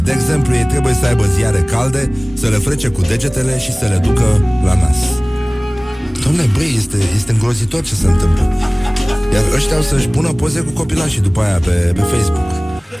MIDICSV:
0, 0, Header, 1, 6, 480
1, 0, Start_track
1, 0, Tempo, 995025
1, 21, Time_signature, 4, 2, 24, 8
1, 3861, Tempo, 986842
1, 6191, End_track
2, 0, Start_track
2, 0, Title_t, "Alto saxophone"
2, 0, Program_c, 0, 65
2, 56, Note_on_c, 0, 67, 74
2, 213, Note_on_c, 0, 66, 66
2, 221, Note_off_c, 0, 67, 0
2, 531, Note_on_c, 0, 67, 61
2, 538, Note_off_c, 0, 66, 0
2, 997, Note_off_c, 0, 67, 0
2, 1973, Note_on_c, 0, 68, 72
2, 2138, Note_on_c, 0, 66, 59
2, 2145, Note_off_c, 0, 68, 0
2, 2462, Note_on_c, 0, 68, 62
2, 2469, Note_off_c, 0, 66, 0
2, 2924, Note_off_c, 0, 68, 0
2, 3898, Note_on_c, 0, 68, 67
2, 4058, Note_on_c, 0, 66, 61
2, 4065, Note_off_c, 0, 68, 0
2, 4379, Note_on_c, 0, 68, 74
2, 4386, Note_off_c, 0, 66, 0
2, 4842, Note_off_c, 0, 68, 0
2, 5812, Note_on_c, 0, 68, 74
2, 5973, Note_on_c, 0, 66, 61
2, 5981, Note_off_c, 0, 68, 0
2, 6191, Note_off_c, 0, 66, 0
2, 6191, End_track
3, 0, Start_track
3, 0, Title_t, "Tine electric piano"
3, 0, Program_c, 1, 4
3, 0, Control_c, 1, 64, 127
3, 0, Note_on_c, 1, 52, 49
3, 7, Note_on_c, 1, 55, 44
3, 21, Note_on_c, 1, 58, 42
3, 27, Control_c, 1, 64, 0
3, 34, Note_on_c, 1, 60, 47
3, 47, Note_on_c, 1, 78, 51
3, 126, Control_c, 1, 64, 127
3, 967, Note_off_c, 1, 58, 0
3, 973, Note_off_c, 1, 60, 0
3, 973, Note_on_c, 1, 58, 43
3, 979, Note_on_c, 1, 60, 36
3, 985, Note_on_c, 1, 62, 36
3, 988, Note_on_c, 1, 67, 44
3, 1217, Note_off_c, 1, 67, 0
3, 1223, Note_on_c, 1, 67, 40
3, 1341, Note_on_c, 1, 70, 41
3, 1370, Note_off_c, 1, 67, 0
3, 1459, Note_on_c, 1, 72, 48
3, 1511, Note_off_c, 1, 70, 0
3, 1577, Note_on_c, 1, 74, 46
3, 1693, Note_off_c, 1, 72, 0
3, 1698, Note_on_c, 1, 76, 40
3, 1791, Note_off_c, 1, 74, 0
3, 1813, Note_off_c, 1, 78, 0
3, 1818, Note_on_c, 1, 78, 41
3, 1848, Note_off_c, 1, 76, 0
3, 1910, Note_on_c, 1, 51, 53
3, 1917, Note_off_c, 1, 58, 0
3, 1923, Note_on_c, 1, 58, 49
3, 1933, Note_off_c, 1, 52, 0
3, 1935, Note_on_c, 1, 59, 48
3, 1939, Note_off_c, 1, 55, 0
3, 1945, Note_off_c, 1, 60, 0
3, 1948, Note_off_c, 1, 62, 0
3, 1950, Note_on_c, 1, 61, 50
3, 1952, Control_c, 1, 64, 0
3, 1963, Note_on_c, 1, 66, 58
3, 1990, Note_off_c, 1, 78, 0
3, 2029, Control_c, 1, 64, 127
3, 2889, Note_off_c, 1, 59, 0
3, 2894, Note_off_c, 1, 61, 0
3, 2895, Note_on_c, 1, 59, 44
3, 2900, Note_on_c, 1, 61, 37
3, 2903, Note_on_c, 1, 63, 37
3, 2905, Note_off_c, 1, 66, 0
3, 2911, Note_on_c, 1, 66, 46
3, 3842, Note_off_c, 1, 51, 0
3, 3848, Note_on_c, 1, 51, 51
3, 3852, Note_off_c, 1, 58, 0
3, 3854, Note_off_c, 1, 59, 0
3, 3855, Note_on_c, 1, 56, 42
3, 3860, Note_off_c, 1, 63, 0
3, 3860, Note_on_c, 1, 59, 44
3, 3861, Note_off_c, 1, 61, 0
3, 3866, Note_on_c, 1, 63, 45
3, 3867, Note_off_c, 1, 66, 0
3, 3869, Control_c, 1, 64, 0
3, 3874, Note_on_c, 1, 68, 49
3, 3955, Control_c, 1, 64, 127
3, 4807, Note_on_c, 1, 54, 57
3, 4813, Note_on_c, 1, 58, 52
3, 4817, Note_off_c, 1, 51, 0
3, 4819, Note_on_c, 1, 62, 48
3, 4820, Note_off_c, 1, 56, 0
3, 4823, Note_off_c, 1, 59, 0
3, 4826, Note_off_c, 1, 63, 0
3, 4826, Note_on_c, 1, 65, 54
3, 4827, Note_off_c, 1, 68, 0
3, 4831, Control_c, 1, 64, 0
3, 4833, Note_on_c, 1, 68, 58
3, 4916, Control_c, 1, 64, 127
3, 5753, Note_off_c, 1, 54, 0
3, 5759, Note_on_c, 1, 54, 58
3, 5773, Note_on_c, 1, 61, 48
3, 5777, Note_off_c, 1, 58, 0
3, 5780, Note_off_c, 1, 62, 0
3, 5783, Note_off_c, 1, 65, 0
3, 5785, Note_on_c, 1, 63, 49
3, 5787, Note_off_c, 1, 68, 0
3, 5789, Control_c, 1, 64, 0
3, 5798, Note_on_c, 1, 77, 52
3, 5813, Note_on_c, 1, 70, 63
3, 5863, Control_c, 1, 64, 127
3, 6191, Note_off_c, 1, 54, 0
3, 6191, Note_off_c, 1, 61, 0
3, 6191, Note_off_c, 1, 63, 0
3, 6191, Note_off_c, 1, 70, 0
3, 6191, Note_off_c, 1, 77, 0
3, 6191, End_track
4, 0, Start_track
4, 0, Title_t, "Upright bass"
4, 0, Program_c, 2, 32
4, 22, Note_on_c, 2, 36, 81
4, 963, Note_off_c, 2, 36, 0
4, 983, Note_on_c, 2, 31, 65
4, 1778, Note_off_c, 2, 31, 0
4, 1950, Note_on_c, 2, 35, 75
4, 2889, Note_off_c, 2, 35, 0
4, 2908, Note_on_c, 2, 30, 64
4, 3845, Note_off_c, 2, 30, 0
4, 3862, Note_on_c, 2, 29, 74
4, 4804, Note_off_c, 2, 29, 0
4, 4821, Note_on_c, 2, 34, 73
4, 5611, Note_off_c, 2, 34, 0
4, 5631, Note_on_c, 2, 38, 55
4, 5771, Note_off_c, 2, 38, 0
4, 5783, Note_on_c, 2, 39, 76
4, 6191, Note_off_c, 2, 39, 0
4, 6191, End_track
5, 0, Start_track
5, 0, Title_t, "Muted upright bass strokes"
5, 1796, Note_on_c, 9, 29, 28
5, 1845, Note_off_c, 9, 29, 0
5, 6191, End_track
6, 0, Start_track
6, 0, Title_t, "Drums"
6, 19, Note_on_c, 9, 25, 36
6, 498, Note_off_c, 9, 25, 0
6, 498, Note_on_c, 9, 25, 26
6, 498, Note_on_c, 9, 38, 37
6, 498, Note_on_c, 9, 44, 46
6, 546, Note_off_c, 9, 38, 0
6, 546, Note_off_c, 9, 44, 0
6, 981, Note_off_c, 9, 25, 0
6, 981, Note_on_c, 9, 25, 41
6, 1463, Note_off_c, 9, 25, 0
6, 1463, Note_on_c, 9, 25, 35
6, 1463, Note_on_c, 9, 38, 40
6, 1463, Note_on_c, 9, 44, 45
6, 1511, Note_off_c, 9, 38, 0
6, 1511, Note_off_c, 9, 44, 0
6, 1944, Note_off_c, 9, 25, 0
6, 1944, Note_on_c, 9, 25, 35
6, 1944, Note_on_c, 9, 38, 24
6, 1992, Note_off_c, 9, 38, 0
6, 2422, Note_off_c, 9, 25, 0
6, 2422, Note_on_c, 9, 25, 29
6, 2422, Note_on_c, 9, 38, 38
6, 2422, Note_on_c, 9, 44, 48
6, 2470, Note_off_c, 9, 38, 0
6, 2470, Note_off_c, 9, 44, 0
6, 2901, Note_off_c, 9, 25, 0
6, 2901, Note_on_c, 9, 25, 35
6, 3380, Note_off_c, 9, 25, 0
6, 3380, Note_on_c, 9, 25, 35
6, 3380, Note_on_c, 9, 38, 47
6, 3380, Note_on_c, 9, 44, 51
6, 3428, Note_off_c, 9, 38, 0
6, 3428, Note_off_c, 9, 44, 0
6, 3859, Note_off_c, 9, 25, 0
6, 3859, Note_on_c, 9, 25, 29
6, 4341, Note_off_c, 9, 25, 0
6, 4341, Note_on_c, 9, 25, 32
6, 4341, Note_on_c, 9, 38, 41
6, 4341, Note_on_c, 9, 44, 51
6, 4390, Note_off_c, 9, 38, 0
6, 4390, Note_off_c, 9, 44, 0
6, 4660, Note_on_c, 9, 38, 25
6, 4709, Note_off_c, 9, 38, 0
6, 4819, Note_off_c, 9, 25, 0
6, 4819, Note_on_c, 9, 25, 35
6, 4819, Note_on_c, 9, 38, 29
6, 4868, Note_off_c, 9, 38, 0
6, 5300, Note_off_c, 9, 25, 0
6, 5300, Note_on_c, 9, 25, 30
6, 5300, Note_on_c, 9, 38, 42
6, 5300, Note_on_c, 9, 44, 47
6, 5349, Note_off_c, 9, 38, 0
6, 5349, Note_off_c, 9, 44, 0
6, 5621, Note_on_c, 9, 38, 27
6, 5669, Note_off_c, 9, 38, 0
6, 5779, Note_off_c, 9, 25, 0
6, 5779, Note_on_c, 9, 25, 33
6, 6191, Note_off_c, 9, 25, 0
6, 6191, End_track
0, 0, End_of_file